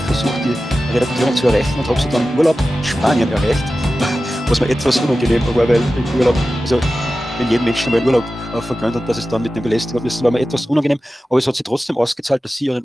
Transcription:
0.00 0.72 A2 medium
0.00 0.69 E3 medium
0.00 0.70 A3 medium
0.00 0.71 C#4 medium
0.00 0.70 E4 medium
0.00 0.10 E5 medium
0.08 0.58 A2 medium
0.08 0.27 E5 medium
0.08 kick medium
0.08 closed hi-hat medium
0.24 0.41 G5 medium
0.24 snare medium
0.24 closed hi-hat medium
0.44 0.57 E5 medium
0.55 0.72 E5 medium
0.55 closed hi-hat medium
0.70 1.10 D2 medium
0.70 1.47 D3 medium
0.70 1.48 F#3 medium
0.70 1.47 A3 medium
0.70 1.48 D4 medium
0.70 kick loud
0.70 closed hi-hat medium
0.77 0.90 A5 medium
0.92 1.05 E5 medium
1.02 closed hi-hat medium
1.08 1.51 B2 medium
1.08 1.97 A4 medium
1.08 snare soft
1.18 snare loud
1.18 closed hi-hat medium
1.35 snare soft
1.48 1.62 C#2 medium
1.48 2.57 D3 medium
1.48 2.59 F#3 medium
1.48 2.58 A3 medium
1.48 2.60 D4 medium
1.48 kick medium
1.48 closed hi-hat medium
1.65 kick medium
1.65 closed hi-hat medium
1.82 1.98 C#2 medium
1.96 2.46 D3 medium
1.96 kick medium
1.96 closed hi-hat medium
2.12 snare medium
2.12 closed hi-hat medium
2.43 closed hi-hat medium
2.58 2.97 G1 medium
2.58 3.35 G2 medium
2.58 3.35 D3 medium
2.58 3.35 G3 medium
2.58 3.34 B3 medium
2.58 3.35 D4 medium
2.58 kick loud
2.58 closed hi-hat medium
2.90 closed hi-hat medium
2.97 3.37 E2 medium
2.97 snare soft
3.06 snare loud
3.06 closed hi-hat medium
3.35 3.50 E1 medium
3.35 4.47 G2 medium
3.35 4.45 D3 medium
3.35 4.46 G3 medium
3.35 4.46 B3 medium
3.35 4.46 D4 medium
3.35 3.53 E5 medium
3.35 kick medium
3.35 closed hi-hat medium
3.52 3.70 G5 medium
3.52 kick medium
3.52 closed hi-hat medium
3.68 3.85 E1 medium
3.68 3.83 E5 medium
3.83 4.34 G2 medium
3.83 4.00 E5 medium
3.83 kick medium
3.83 closed hi-hat medium
3.99 4.15 G5 medium
3.99 snare loud
3.99 closed hi-hat medium
4.16 4.32 E5 medium
4.31 4.48 E5 medium
4.31 closed hi-hat medium
4.46 4.86 D2 medium
4.46 5.23 D3 medium
4.46 5.24 F#3 medium
4.46 5.24 A3 medium
4.46 5.24 D4 loud
4.46 kick loud
4.46 closed hi-hat medium
4.78 closed hi-hat medium
4.86 5.27 B2 medium
4.94 snare loud
4.94 closed hi-hat medium
5.11 snare soft
5.25 5.38 C#2 medium
5.25 6.35 D3 medium
5.25 6.35 F#3 medium
5.25 6.35 A3 medium
5.25 6.34 D4 medium
5.25 kick medium
5.25 closed hi-hat medium
5.41 kick medium
5.41 snare soft
5.56 5.72 C#2 medium
5.56 high tom medium
5.73 5.87 C#2 medium
5.73 snare medium
5.80 snare medium
5.88 6.16 B1 medium
5.88 kick medium
6.04 snare medium
6.20 6.34 A1 medium
6.20 snare medium
6.27 floor tom medium
6.34 6.53 A1 medium
6.34 6.81 A2 medium
6.34 6.81 E3 medium
6.34 6.82 A3 medium
6.34 6.83 C#4 loud
6.34 6.55 E5 loud
6.34 kick loud
6.34 snare medium
6.38 6.84 E4 medium
6.38 6.85 A4 medium
6.81 10.55 A1 medium
6.81 10.58 A2 medium
6.81 10.59 E3 medium
6.81 10.60 A3 medium
6.81 10.61 C#4 medium
6.81 10.61 E4 medium
6.81 10.57 E5 loud
6.81 kick loud
6.81 crash medium
6.85 10.62 A4 medium

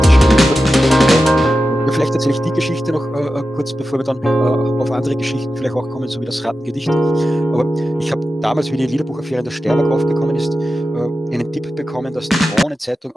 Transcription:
0.00 0.46 C2 medium
0.00 0.02 D#4 loud
0.00 0.89 D#4 medium
0.00 0.03 G4 medium
0.00 0.89 G4 medium
0.00 0.04 A#4 medium
0.00 0.05 C5 loud
0.00 kick loud
0.00 closed hi-hat loud
0.00 closed hi-hat medium
0.04 0.90 A#4 medium
0.04 0.90 C5 medium
0.12 snare medium
0.21 kick medium
0.21 snare soft
0.21 snare medium
0.21 closed hi-hat medium
0.30 snare soft
0.30 snare medium
0.38 snare loud
0.38 closed hi-hat medium
0.38 closed hi-hat loud
0.56 1.10 C2 loud
0.56 closed hi-hat medium
0.65 snare soft
0.74 snare loud
0.74 snare medium
0.74 closed hi-hat medium
0.74 closed hi-hat loud
0.83 snare loud
0.83 closed hi-hat medium
0.90 1.24 D#4 medium
0.90 1.24 G4 medium
0.90 1.24 A#4 medium
0.90 1.25 C5 loud
0.90 snare loud
0.90 closed hi-hat medium
1.00 snare loud
1.00 snare medium
1.00 closed hi-hat medium
1.09 1.43 D#2 medium
1.09 snare loud
1.09 closed hi-hat loud
1.09 closed hi-hat medium
1.18 closed hi-hat soft
1.26 1.42 D#4 medium
1.26 1.42 G4 medium
1.26 1.42 A#4 medium
1.26 1.42 C5 medium
1.26 closed hi-hat medium
1.36 snare soft
1.43 4.22 A#2 medium
1.43 4.22 C#4 medium
1.43 4.23 F4 medium
1.43 4.23 G#4 medium
1.43 4.24 C5 medium
4.23 6.85 A#2 medium
4.23 6.85 C#4 medium
4.23 6.86 F4 medium
4.23 6.86 G#4 medium
4.23 6.87 C5 medium
6.86 9.66 D#3 medium
6.86 9.66 C#4 medium
6.86 9.67 F4 medium
6.86 9.67 G#4 medium
6.86 9.67 A#4 medium
9.67 12.46 D#3 medium
9.67 12.47 C#4 medium
9.67 12.47 F4 medium
9.67 12.48 G#4 medium
9.67 12.48 A#4 medium
12.32 snare medium
12.41 snare medium
12.58 snare medium

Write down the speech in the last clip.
Tisch gelegt hat. Äh, ja, vielleicht erzähle ich die Geschichte noch kurz, bevor wir dann auf andere Geschichten vielleicht auch kommen, so wie das Rattengedicht. Aber ich habe damals, wie die Liederbuchaffäre in der Steiermark aufgekommen gekommen ist, äh, einen Tipp bekommen, dass die Kronenzeitung